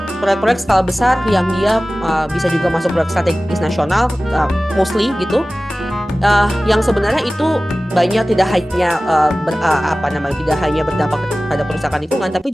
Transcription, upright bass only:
Already playing: D#2
0.68 A#1
1.28 G1
2.29 C2
2.68 E2
2.88 F2
3.89 C2
4.49 D2
5.49 G1
5.89 B1
6.08 C2
7.09 G2
7.69 B1
8.70 D#2
9.30 E2
10.31 B1
10.91 A1
11.90 E2

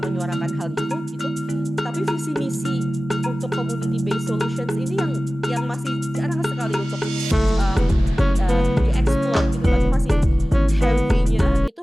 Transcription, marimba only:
0.03 C#3 F#3 A3 E4
0.32 D3 G#3 B3 E4
0.77 D3 G#3 B3 E4
1.20 D3 G#3 B3 E4
1.49 D3 G#3 B3 E4
1.94 D3 G#3 B3 E4
2.36 C#3 F#3 A3 E4
2.65 C#3 F#3 A3 E4
3.10 C#3 F#3 A3 E4
3.52 C#3 F#3 A3 E4
3.82 C#3 F#3 A3 E4
4.27 C#3 F#3 A3 E4
4.69 C#3 F#3 A3 E4
4.98 C#3 G#3 B3 E4
5.43 C#3 G#3 B3 E4
5.85 C#3 G#3 B3 E4
6.15 C#3 G#3 B3 E4
6.60 C#3 G#3 B3 E4
7.02 C#3 G#3 B3 E4
7.31 C#3 F#3 A3 E4
7.77 C#3 F#3 A3 E4
8.19 C#3 F#3 A3 E4
8.48 C#3 F#3 A3 E4
8.93 C#3 F#3 A3 E4
9.35 C#3 F#3 A3 E4
9.64 D3 G#3 B3 E4
10.09 D3 G#3 B3 E4
10.52 D3 G#3 B3 E4
10.81 D3 G#3 B3 E4
11.26 D3 G#3 B3 E4

